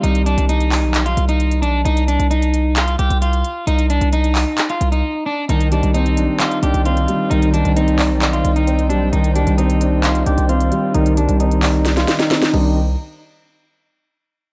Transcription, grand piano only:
X:1
M:4/4
L:1/8
Q:1/4=132
K:Cm
V:1 name="Grand piano"
z8 | z8 | z8 | E, G, C D E D C G, |
E, G, C d E2 C G, | E, G, C D E D C G, | E, G, C d E2 C [E,G,CD] | z8 |]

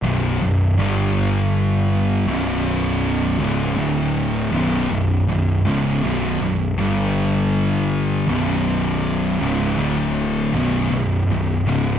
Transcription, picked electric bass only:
X:1
M:4/4
L:1/8
Q:1/4=80
K:Bm
V:1 name="Picked electric bass" clef=bass
B,,,, B,,,, G,,,4 B,,,,2- | B,,,, C,,, D,,,2 B,,,, B,,,, B,,,, C,,, | B,,,, B,,,, G,,,4 B,,,,2- | B,,,, C,,, D,,,2 B,,,, B,,,, B,,,, C,,, |]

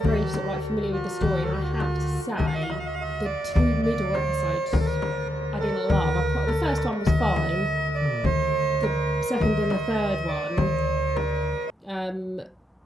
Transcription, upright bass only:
X:1
M:4/4
L:1/8
Q:1/4=103
K:none
V:1 name="Upright bass" clef=bass
D,,4 D,,4 | D,,4 D,,4 | D,,4 D,,4 | D,,4 D,,4 |
D,,4 D,,4 |]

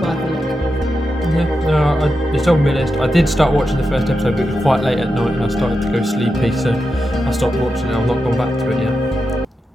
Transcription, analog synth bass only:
X:1
M:4/4
L:1/16
Q:1/4=76
K:Cphr
V:1 name="Analog synth bass" clef=bass
C,,3 C,, C,,8- C,,2 G,,,2 | F,,,3 F,,, F,,,8- F,,,2 z2 | C,,3 C,, C,,8- C,,2 G,,,2 |]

